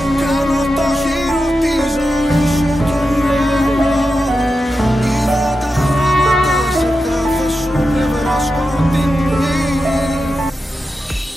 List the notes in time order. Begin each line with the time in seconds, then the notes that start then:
Already playing: A1 C#4
0.25 C#5
0.78 E5
1.29 E4 A5
1.79 D4 C#5
2.30 E2
2.80 A#1 C#4
3.30 C#5
3.79 E5
4.28 B3 F#5
4.79 B1 A3
5.28 D5 F#5
5.76 C#2 F#4
6.26 A4
6.75 E4 E5
7.25 A5
7.75 D2 D4
8.26 F#5 B5
8.77 E2 C#4
9.32 A4
9.85 E5
10.39 A5